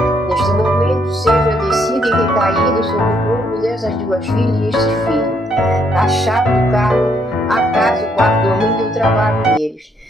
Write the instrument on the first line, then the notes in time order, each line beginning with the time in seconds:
grand piano
Already playing: B3 D4
0.00 F#4 D5 B5 D6
0.31 B5
0.39 F#1 F#2 D5 D6
0.65 D5 B5 D6
0.84 B3 D4 F#4
1.26 D2 D3 E5 A5 E6
1.60 D6
1.70 A3 D4 F#4 E5 E6
2.03 F#6
2.12 E2 E3 A3 C#4 E4 E5 E6
2.28 C#5 C#6
2.41 E5 E6
2.56 E2 E3 G#3 B3 E4 C#5 G#5 C#6
2.89 B5
2.98 A1 A2 A4 E5 A5
3.42 A3 C#4 E4
3.85 E2 E3
4.27 G#1 G#2
4.74 A1 A2 E4 A4 C#5
5.06 A4 C#5 E5
5.14 A3 C#4 E4
5.51 F#5
5.57 F#1 F#2 A#4 C#5 E5
5.92 F#5
6.01 A#3 C#4 F#4 G#5
6.35 F#5
6.45 B1 B2 E5
6.90 A3 B3 F#4 A4 B4 D5
7.32 E2 E3
7.57 F#5
7.74 F#3 B3 D4 D5 E5 G#5
8.18 A1 A2 C#5 E5 A5
8.60 E3 A3 C#4 G#5
9.03 A1 A2 C#5 E5 G5
9.45 E3 A3 C#4 F#5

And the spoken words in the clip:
Neste momento seja descido e recaído sobre o corpo dessas duas filhas e este filho. A chave do carro, a casa, o quarto dormindo e o trabalho deles.